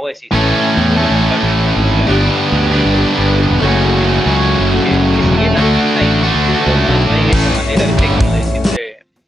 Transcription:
0.31 A1 A2 E3 A3 C#4 A4
0.36 E4 C#5
0.77 E2
0.97 A2 E3 A3 C#4 A4
1.10 A1
1.19 A3 C#4 E4 C#5
1.43 A1
1.63 A3 C#4 E4 C#5
1.76 G#1
2.06 G1 G2 D3 G3 B3 D4 G4
2.11 G4 B4
2.52 D2
2.72 G2 D3 G3 B3 D4 G4
2.85 G1
2.95 G3 D4 G4 B4
3.18 G1
3.38 G3 D4 G4 B4
3.50 E1
3.60 F#1 F#2 C#3 F#3 A3 C#4 F#4 A4
3.64 F#3 A3 F#4
4.26 C#2 F#2 C#3 F#3 A3 C#4 F#4
4.59 F#1
4.70 A3 C#4 F#4 A4
4.91 F#1
5.13 A3 C#4 F#4 A4
5.24 E1
5.56 D2 D3 A3 D4
5.60 F#4 A4
6.01 A1
6.23 A3 D4 F#4
6.27 D3
6.34 D2
6.45 A3 D4 F#4 A4
6.66 C#2
6.88 B1 A3 D4 F#4 A4
7.10 A1
7.32 A1 A2 E3 A3 C#4 E4 C#5, kick, crash
7.44 A3 C#4 E4 C#5
7.54 muted fingered electric bass stroke, muted distorted electric guitar stroke, open hi-hat
7.64 C#4 E4 C#5
7.68 A3
7.74 A1 A2 E3 A3 C#4 E4 C#5, snare, open hi-hat
7.96 G1 G2 D3 G3 A3 C#4 E4 C#5, kick, open hi-hat
8.07 C#4 E4 C#5
8.11 A3
8.20 A1 A2 E3, kick, open hi-hat
8.30 A3 C#4 E4 C#5
8.40 A3 C#4 E4, open hi-hat
8.44 C#5
8.52 A3 C#4 E4 C#5
8.63 A2 E3 A3 C#4 E4 C#5, snare, open hi-hat

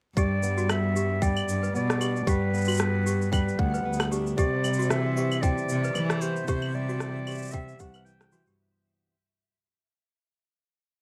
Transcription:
0.17 G2 G3 G4 D5, kick, cabasa
0.43 B3, cabasa
0.58 F#4, cabasa
0.69 B3 E5, cross-stick, cabasa, claves
0.96 G4, cabasa
1.22 G3 D5 G5, kick, cabasa
1.37 cabasa, claves
1.48 G2, cabasa
1.63 B4, cabasa
1.74 B2 B3 D5, cabasa
1.90 cross-stick, cabasa
2.01 D4 G4, cabasa, claves
2.16 cabasa
2.27 G2 G3 G4 B4, kick, cabasa
2.53 B3, cabasa
2.58 cabasa
2.61 cabasa
2.65 F#4, cabasa, claves
2.68 cabasa
2.72 cabasa
2.74 cabasa
2.77 B3, cross-stick, cabasa
3.06 G4, cabasa
3.22 cabasa
3.32 G3 B4 G5, kick, cabasa, claves
3.49 cabasa
3.59 D2 F#5, kick
3.74 B4, cabasa
3.85 D2 B3
3.93 cabasa
4.00 cross-stick, cabasa, claves
4.11 D4 G4, cabasa
4.27 cabasa
4.37 C3 G4 D5 E5, kick, cabasa
4.64 G3, cabasa, claves
4.73 cabasa
4.79 F#4, cabasa
4.82 cabasa
4.90 E3 E5, cross-stick, cabasa
5.17 G4, cabasa
5.32 cabasa, claves
5.42 C3 D5 G5, kick, cabasa
5.58 cabasa
5.69 C3, cabasa
5.84 B4, cabasa
5.95 E3, cabasa, claves
6.10 cross-stick, cabasa
6.21 B3 G4 C5, cabasa
6.36 cabasa
6.48 C3 G4 C5, kick, cabasa
6.62 claves
6.75 G3 D5
6.89 F#4, cabasa
7.00 E3, cross-stick, cabasa
7.27 G4, cabasa, claves
7.31 cabasa
7.35 cabasa
7.38 cabasa
7.42 cabasa
7.45 cabasa
7.48 cabasa
7.51 C3 E5, cabasa
7.53 G5, kick, cabasa
7.69 cabasa
7.79 C2 G4 F#5, kick, cabasa
7.94 B4, cabasa, claves
8.06 E3 G5, cabasa
8.21 C5, cross-stick, cabasa
8.32 E3 B3 F#4, cabasa
8.47 G2 G4, cabasa

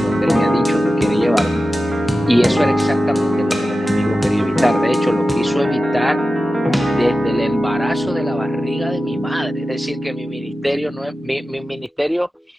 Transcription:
Already playing: G#1 G#2 F#3 A3 C4 D#4 G#4
0.12 A3
0.27 F#2 E3 A#3, closed hi-hat
0.31 F#1 C#4 D#4
0.35 G#4
0.49 A#3
0.65 D#4, closed hi-hat
0.85 A#3
1.01 E3, kick, closed hi-hat
1.21 A#3
1.37 E2 F#2 D#4, cross-stick, closed hi-hat
1.56 A#3
1.73 D#4, closed hi-hat
1.92 A#3
2.08 A1 E3, kick, closed hi-hat
2.26 A#3
2.42 G#1 G#2 F#3 A3 C4, kick, closed hi-hat
2.46 C4 D#4
2.50 G4
2.57 G#4
2.62 A3
2.80 C4, closed hi-hat
2.97 A3
3.15 F#3, closed hi-hat
3.33 A3
3.50 G#2 C4, muted fingered electric bass stroke, cross-stick, closed hi-hat
3.68 A3
3.86 G#1 C4, closed hi-hat
4.04 A3
4.22 F#3, kick, closed hi-hat
4.39 A3
4.56 F#2 E3 A#3 D#4, closed hi-hat
4.60 F#1 C#4 D#4
4.64 G#4
4.74 A#3
4.92 D#4, closed hi-hat
5.11 A#3
5.29 E3, kick, closed hi-hat
5.46 A#3
5.64 F#2 D#4
5.83 A#3
6.00 D#4
6.19 A#3
6.36 E3
6.54 A#3
6.65 C#3 E3
6.69 B3
6.73 C#2 E3 C#4, snare
6.78 B3 D#4
6.82 G#4
6.86 D#4

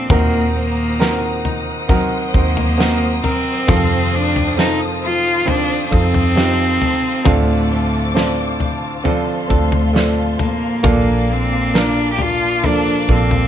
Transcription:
Already playing: A#2 F3 A#3 C4 D4 F4 A4 C5
0.09 D#2 A#2 D#3 C4 D#4 F#4 A#4 C5 F#5 A#5 D#6, kick, floor tom
0.14 A#3
0.55 A#3 C4
0.99 C4 D#4 F#4 A#4, snare
1.45 D#4, floor tom
1.88 F#3 C4 D#4 F#4 A#4 C6, kick, floor tom
2.34 D#2 A#3 C4 D#4 F#4 A#4 C5, kick
2.57 floor tom
2.78 C4 D#4 F#4 A#4, snare
3.23 C4 A#4, floor tom
3.67 F2 C3 D#3 F3 C4 F4 A4 F5 A5, kick, floor tom
4.13 C4 D4
4.36 floor tom
4.57 C4 D#4 F4 A4, snare
5.04 F4
5.45 D#3 C4 D4 F4 C5, floor tom
5.86 D4
5.91 F2 C4 D#4 F4 A4, kick
6.14 floor tom
6.36 C4 D#4 F4 G4, snare
6.82 A4, floor tom
7.24 D2 A2 D3 C4 D4 F4 A4 F5 D6, kick, floor tom
7.29 A3
7.71 A3 C4
8.14 C4 D4 F4 A4 C5, snare
8.60 D4, floor tom
9.04 F3 C4 D4 F4 A4 C6, floor tom
9.48 D2 C4 D4 F4 A4, kick
9.53 A3
9.72 floor tom
9.93 C4 D4 F4 A4, snare
10.39 A#3 A4, floor tom
10.83 A#1 A#2 A#3 D4 F4 A4 A5 D6, kick, floor tom
11.30 A#3 C4
11.74 A#3 D4 F4 A4 A#4, snare
12.13 G4
12.19 D4 F4, floor tom
12.64 F3 A#3 D4 F4 A4, floor tom
13.08 A#1 A#3 C4 D4 F4 A4, kick
13.31 floor tom

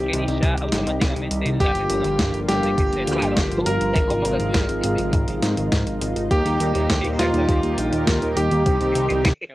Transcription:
Already playing: C3 D#3 G3 D#4 G4
0.00 C2
0.13 C2, closed hi-hat
0.28 C2, closed hi-hat
0.43 C2, kick, closed hi-hat
0.57 C2, closed hi-hat
0.72 G1, snare, closed hi-hat
0.87 C2, closed hi-hat
1.01 C2, kick, snare, closed hi-hat
1.16 C2, closed hi-hat
1.31 C2, closed hi-hat
1.45 C2, closed hi-hat
1.60 G1 D3 F3 A#3 F4 G4, kick, closed hi-hat
1.75 G1, closed hi-hat
1.90 G1, closed hi-hat
2.04 G1, closed hi-hat
2.19 G1, kick, snare, closed hi-hat
2.34 G1, closed hi-hat
2.48 G1 G4, snare, closed hi-hat
2.63 G1, closed hi-hat
2.78 G1, kick, closed hi-hat
2.93 G1, closed hi-hat
3.07 D2, closed hi-hat
3.22 G1, closed hi-hat
3.37 G1, kick, snare, closed hi-hat
3.51 G1, closed hi-hat
3.66 G1 A#4, closed hi-hat
3.81 G1, closed hi-hat
3.95 G#1 C3 G#3 D#4, kick, closed hi-hat
4.10 G#1, closed hi-hat
4.25 G#1, closed hi-hat
4.40 G#1, closed hi-hat
4.54 G#1, kick, snare, closed hi-hat
4.69 G#1, closed hi-hat
4.84 G#1, closed hi-hat
4.98 G#1, closed hi-hat
5.13 G#1, kick, closed hi-hat
5.28 G#1, closed hi-hat
5.42 G#2, snare, closed hi-hat
5.57 G#1, closed hi-hat
5.72 G#2, kick, snare, closed hi-hat
5.87 G#1, closed hi-hat
6.01 G#1, closed hi-hat
6.16 G#1, closed hi-hat
6.31 D#2 A#2 D#3 G3 A#3 D#4 G4, kick, closed hi-hat
6.45 D#2 A#3 D#4 G4, closed hi-hat
6.60 D#2, closed hi-hat
6.75 D#2 A#3 D#4 G4, closed hi-hat
6.90 D#2, kick, snare, closed hi-hat
7.04 D#2 A#3 D#4 C5, closed hi-hat
7.19 D#2 F4, snare, closed hi-hat
7.34 D#2 A#3 D#4 G4, closed hi-hat
7.48 D#2 A#3 D#4 G4, kick, closed hi-hat
7.63 D#2 A#3 D#4 G4, closed hi-hat
7.78 A#1, closed hi-hat
7.92 D#2 A#3 D#4 A#4, closed hi-hat
8.07 D#2, kick, snare, closed hi-hat
8.22 D#2 A#3 D#4 A#4, closed hi-hat
8.36 D#2 G4, closed hi-hat
8.51 D#2 A#3 D#4 G4, closed hi-hat
8.66 C2 C3 C4 D#4 G4, kick, closed hi-hat
8.81 C2 C4 D#4 G4, closed hi-hat
8.95 C2, closed hi-hat
9.10 C2 C4 D#4 G4, closed hi-hat
9.25 C2, kick, snare, closed hi-hat

